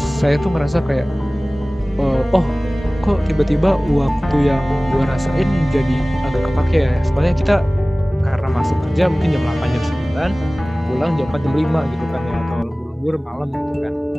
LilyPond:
<<
  \new Staff \with { instrumentName = "Cello" } { \time 6/8 \key ees \major \tempo 4. = 57 bes4 aes4. g8 | bes4. g8 aes8 bes8 | c'2.~ | c'2 r4 |
bes8 g8 ees'8 d'8 c'4 | bes4 gis8 bes4 r8 | }
  \new Staff \with { instrumentName = "Grand piano" } { \clef bass \time 6/8 \key ees \major c8 g'8 c8 ees4. | bes8 ees'8 ees8 ees'4. | f8 f8 f8 f4. | g8 g8 g8 g8 g8 g8 |
c16 ees16 ees16 ees16 g16 bes,16 bes16 ees'4 ees16 | e16 e16 e16 e16 e16 e16 bes16 e16 e16 e16 e16 e16 | }
  \new Staff \with { instrumentName = "Fingered electric bass" } { \clef bass \time 6/8 \key ees \major c,4 c,4. g,,8 | aes,,4 aes,,4. g,,8 | f,,4 f,,4. f,,8 | g,,4 g,,8 g,,4 d,8 |
ees,4 ees,4. d,8 | e,4 e,4. e,8 | }
>>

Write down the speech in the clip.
saya tuh ngerasa kayak uh, oh kok tiba-tiba waktu yang gue rasain jadi agak kepake ya. Soalnya kita karena masuk kerja mungkin jam 8 jam 9 pulang jam 4 jam 5 gitu kan ya atau lembur-lembur malam gitu kan.